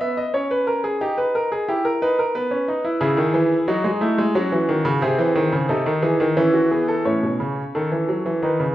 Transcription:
0.01 0.22 B3 medium
0.01 0.17 E5 medium
0.17 0.34 D#5 medium
0.34 0.99 C#4 medium
0.34 0.50 C#5 medium
0.51 0.67 B4 medium
0.67 0.84 A#4 medium
0.84 1.00 G#4 medium
1.01 1.66 D#4 medium
1.01 1.17 G4 medium
1.18 1.34 B4 medium
1.35 1.51 A#4 medium
1.52 1.68 G#4 medium
1.68 1.89 E4 medium
1.68 1.84 G4 medium
1.85 2.01 A#4 medium
2.02 2.22 D#4 medium
2.02 2.18 B4 medium
2.19 2.35 A#4 medium
2.35 2.51 B3 medium
2.35 2.99 B4 medium
2.51 2.67 C#4 medium
2.68 2.84 D#4 medium
2.85 2.99 E4 medium
3.01 3.17 C#3 medium
3.01 3.66 E4 medium
3.01 3.66 G#4 medium
3.17 3.34 D#3 medium
3.34 3.55 E3 medium
3.68 3.84 F#3 medium
3.68 4.33 D#4 medium
3.68 3.89 F#4 medium
3.84 4.01 G#3 medium
4.01 4.18 A3 medium
4.01 4.22 E4 medium
4.18 4.35 G#3 medium
4.35 4.52 F#3 medium
4.35 5.00 C#4 medium
4.35 5.00 F#4 medium
4.52 4.68 E3 medium
4.69 4.85 D#3 medium
4.85 5.02 C#3 loud
5.02 5.19 C3 loud
5.02 5.68 C4 medium
5.02 5.67 G#4 medium
5.18 5.35 E3 medium
5.35 5.52 D#3 medium
5.52 5.69 C#3 medium
5.69 5.86 C3 medium
5.69 6.35 D#4 medium
5.69 5.90 A4 medium
5.86 6.03 D#3 medium
6.02 6.19 E3 medium
6.02 6.24 G#4 medium
6.20 6.37 D#3 medium
6.37 7.03 E3 medium
6.37 6.58 C#4 medium
6.37 6.54 E4 medium
6.53 6.71 F#4 medium
6.71 6.93 B3 medium
6.71 6.88 G#4 medium
6.88 7.05 A4 medium
7.05 7.22 A2 medium
7.05 8.39 C#4 medium
7.05 7.72 C#5 medium
7.23 7.40 B2 medium
7.40 7.61 C#3 medium
7.75 7.91 D#3 medium
7.75 8.41 A4 medium
7.92 8.08 E3 medium
8.09 8.25 F#3 medium
8.26 8.42 E3 medium
8.42 8.59 D#3 medium
8.42 8.64 D#4 medium
8.42 8.75 B4 medium
8.60 8.75 C#3 medium

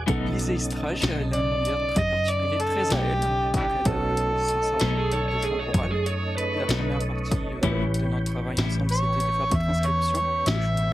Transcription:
0.06 0.98 B1 medium
0.06 0.26 B2 medium
0.06 3.82 C#3 medium
0.06 0.26 F#3 medium
0.06 0.27 A3 medium
0.06 3.81 B3 medium
0.06 0.27 D#4 medium
0.06 3.82 D#4 soft
0.06 3.82 D#4 medium
0.06 3.82 A4 medium
0.06 3.83 A4 medium
0.06 3.82 F#5 soft
0.06 kick medium
0.06 closed hi-hat medium
0.39 closed hi-hat soft
0.71 closed hi-hat soft
1.01 1.93 B1 medium
1.01 1.21 B2 medium
1.01 1.21 F#3 soft
1.01 1.21 A3 medium
1.01 1.20 D#4 medium
1.01 snare medium
1.01 closed hi-hat medium
1.33 1.99 D5 medium
1.33 closed hi-hat medium
1.65 closed hi-hat soft
1.96 2.87 F#2 medium
1.96 2.31 D#5 medium
1.96 kick medium
1.96 closed hi-hat medium
2.28 2.62 D5 medium
2.28 closed hi-hat soft
2.60 2.92 A4 medium
2.60 closed hi-hat soft
2.90 3.82 B1 medium
2.90 3.10 B2 soft
2.90 3.10 F#3 medium
2.90 3.10 A3 medium
2.90 3.09 D#4 medium
2.90 3.51 G4 medium
2.90 snare medium
2.90 closed hi-hat medium
3.22 closed hi-hat medium
3.54 3.65 D4 soft
3.54 3.64 E4 soft
3.54 3.88 G4 medium
3.54 kick medium
3.54 closed hi-hat medium
3.85 4.76 B1 medium
3.85 7.59 A3 medium
3.85 7.59 C#4 soft
3.85 7.60 C#4 medium
3.85 7.59 D#4 medium
3.85 7.60 D#4 soft
3.85 7.60 F#4 soft
3.85 5.75 A4 medium
3.85 7.60 A4 medium
3.85 kick medium
3.85 closed hi-hat medium
4.17 closed hi-hat medium
4.49 closed hi-hat medium
4.80 5.71 B1 medium
4.80 4.99 B2 medium
4.80 4.99 F#3 medium
4.80 4.99 A3 medium
4.80 4.99 D#4 medium
4.80 4.96 C#5 medium
4.80 snare medium
4.80 closed hi-hat medium
4.97 5.12 G#4 medium
5.12 5.27 C#5 medium
5.12 closed hi-hat medium
5.28 5.43 C#5 medium
5.43 5.59 G#4 medium
5.43 closed hi-hat soft
5.59 5.73 C#5 medium
5.74 6.65 F#2 medium
5.74 5.90 C#5 medium
5.74 kick medium
5.74 closed hi-hat medium
5.91 6.06 G#4 medium
6.06 6.37 C#5 medium
6.06 closed hi-hat soft
6.37 6.99 B4 medium
6.37 closed hi-hat medium
6.68 7.59 B1 medium
6.68 6.88 B2 medium
6.68 6.88 F#3 medium
6.68 6.88 A3 medium
6.68 6.88 D#4 medium
6.68 snare loud
6.68 closed hi-hat medium
7.00 closed hi-hat soft
7.31 kick medium
7.31 closed hi-hat medium
7.61 8.54 A1 medium
7.61 7.82 A2 medium
7.61 7.82 G3 medium
7.61 10.92 B3 medium
7.61 10.92 C#4 medium
7.61 7.83 C#4 medium
7.61 10.92 E4 soft
7.61 7.83 E4 medium
7.61 10.92 G4 soft
7.61 10.92 G4 medium
7.61 10.92 B4 medium
7.61 kick medium
7.61 closed hi-hat medium
7.94 closed hi-hat medium
8.26 closed hi-hat medium
8.57 9.48 A1 medium
8.57 8.77 A2 soft
8.57 8.77 G3 medium
8.57 8.77 C#4 medium
8.57 8.77 E4 medium
8.57 snare medium
8.57 closed hi-hat medium
8.89 9.57 C#5 medium
8.89 closed hi-hat medium
9.20 closed hi-hat medium
9.51 10.42 E2 medium
9.51 9.87 E5 medium
9.51 kick medium
9.51 closed hi-hat medium
9.83 10.16 C#5 medium
9.83 closed hi-hat medium
10.15 10.49 C#5 medium
10.15 closed hi-hat medium
10.46 10.92 A1 medium
10.46 10.66 A2 soft
10.46 10.66 G3 soft
10.46 10.66 C#4 medium
10.46 10.65 E4 medium
10.46 10.92 E5 medium
10.46 snare medium
10.46 closed hi-hat medium
10.77 closed hi-hat soft

